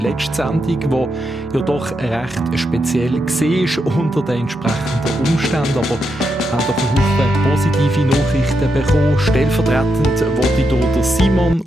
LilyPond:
<<
  \new Staff \with { instrumentName = "Grand piano" } { \time 6/8 \key g \major \tempo 4. = 52 r2. | r2. | r2 d''8 a''8 | r2. |
r2. | }
  \new Staff \with { instrumentName = "Grand piano" } { \clef bass \time 6/8 \key g \major d,8 a,8 d4 fis4 | e,8 b,8 d4 g4 | d,8 a,8 d4 fis4 | g8 d'8 b'8 d''8 d'8 b'8 |
a8 e'8 a'8 c''8 e'8 a'8 | }
  \new Staff \with { instrumentName = "Fingered electric bass" } { \clef bass \time 6/8 \key g \major r2. | r2. | r2. | g,,4. b,,4 g,,8 |
a,,4. c,4 b,,8 | }
  \new DrumStaff \with { instrumentName = "Drums" } \drummode { \time 6/8 r4. r4. | r4. r4. | sn16 sn16 sn16 sn16 sn16 sn16 sn16 sn16 sn16 sn16 sn16 sn16 | <cymc bd>8 cymr8 cymr8 <cymr sn>8 cymr8 <bd cymr>8 |
<bd cymr>8 cymr8 <bd cymr>8 <cymr sn>8 cymr8 <bd cymr>8 | }
>>